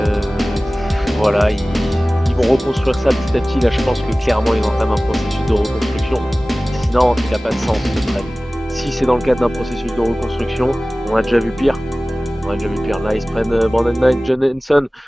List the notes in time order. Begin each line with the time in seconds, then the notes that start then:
Already playing: E3 G3 B3 E4 G4 B4 G5
0.05 E1, kick, closed hi-hat
0.14 tambourine
0.22 B3 E4 G4, closed hi-hat, tambourine
0.39 snare, closed hi-hat
0.48 cross-stick
0.56 E1, kick, cross-stick, closed hi-hat, tambourine
0.73 closed hi-hat
0.90 kick, closed hi-hat, tambourine
1.07 D2, snare, closed hi-hat
1.16 cross-stick
1.24 closed hi-hat, tambourine
1.33 cross-stick
1.41 kick, closed hi-hat
1.50 tambourine
1.58 E1 B3 E4 G4, closed hi-hat, tambourine
1.75 snare, closed hi-hat
1.83 cross-stick, tambourine
1.92 E2, closed hi-hat, tambourine
2.09 closed hi-hat
2.26 kick, closed hi-hat, tambourine
2.43 B1, snare, closed hi-hat
2.60 C4 E4 G4, closed hi-hat, tambourine
2.76 C2 C4 E4, kick, closed hi-hat
2.81 G5, tambourine
2.86 C5
2.94 C4 E4 G4, closed hi-hat, tambourine
3.10 snare, closed hi-hat
3.19 cross-stick
3.27 C2, kick, cross-stick, closed hi-hat, tambourine
3.44 closed hi-hat
3.61 kick, closed hi-hat, tambourine
3.78 G1, snare, closed hi-hat
3.87 cross-stick
3.95 closed hi-hat, tambourine
4.04 cross-stick
4.12 kick, closed hi-hat
4.21 tambourine
4.29 C2 C4 E4 G4, closed hi-hat, tambourine
4.46 snare, closed hi-hat
4.55 cross-stick
4.63 C2, closed hi-hat, tambourine
4.80 closed hi-hat
4.97 kick, closed hi-hat, tambourine
5.14 G1, snare, closed hi-hat
5.31 C4 E4 G4, closed hi-hat, tambourine
5.48 C2, kick, closed hi-hat
5.56 tambourine
5.65 C4 E4 G4, closed hi-hat, tambourine
5.82 snare, closed hi-hat
5.90 cross-stick
5.99 C2, kick, cross-stick, closed hi-hat, tambourine
6.16 closed hi-hat
6.33 kick, closed hi-hat, tambourine
6.49 G1, snare, closed hi-hat
6.58 cross-stick
6.66 closed hi-hat, tambourine
6.75 cross-stick
6.83 kick, closed hi-hat
6.92 tambourine
7.00 C2, closed hi-hat, tambourine
7.17 snare, closed hi-hat
7.26 cross-stick, tambourine
7.34 closed hi-hat, tambourine
7.51 C2, snare, closed hi-hat
7.62 snare
7.68 kick, closed hi-hat, tambourine
7.74 snare
7.85 snare, closed hi-hat
7.94 kick, snare, tambourine
8.02 C4 E4 G4, closed hi-hat, tambourine
8.08 snare
8.19 E1 E3 G3 B3 E4 G4 B4, closed hi-hat
8.36 B3 E4 G4, closed hi-hat
8.53 E4, closed hi-hat
8.70 B4, closed hi-hat
8.87 closed hi-hat
9.04 E4, closed hi-hat
9.21 closed hi-hat
9.38 E4, closed hi-hat
9.55 B4, closed hi-hat
9.71 B3 E4 G4, closed hi-hat
9.88 E4, closed hi-hat
10.05 closed hi-hat
10.22 E4, closed hi-hat
10.39 B4, closed hi-hat
10.56 closed hi-hat
10.73 B3 E4 G4, closed hi-hat
10.90 closed hi-hat
11.07 B3 E4 G4, closed hi-hat
11.24 B4, closed hi-hat
11.41 closed hi-hat
11.58 E4, closed hi-hat
11.75 closed hi-hat
11.92 E4, closed hi-hat
12.09 B4, closed hi-hat
12.26 closed hi-hat
12.43 B3 E4 G4, closed hi-hat
12.60 closed hi-hat
12.76 E4, closed hi-hat
12.93 B4, closed hi-hat
13.10 closed hi-hat
13.27 E4, closed hi-hat
13.44 B3 E4 G4, closed hi-hat
13.61 C2 C4 E4, closed hi-hat
13.69 C5
13.78 C4 E4 G4, closed hi-hat
13.95 closed hi-hat
14.12 E4, closed hi-hat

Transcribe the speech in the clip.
voilà, ils, ils, vont reconstruire ça petit à petit. Là, je pense que clairement, ils entament un processus de reconstruction. Sinon, il n'a pas de sens ce trade. Si c'est dans le cadre d'un processus de reconstruction, on a déjà vu pire. On a déjà vu pire. Là, ils se prennent euh, Brandon Knight, John Henson.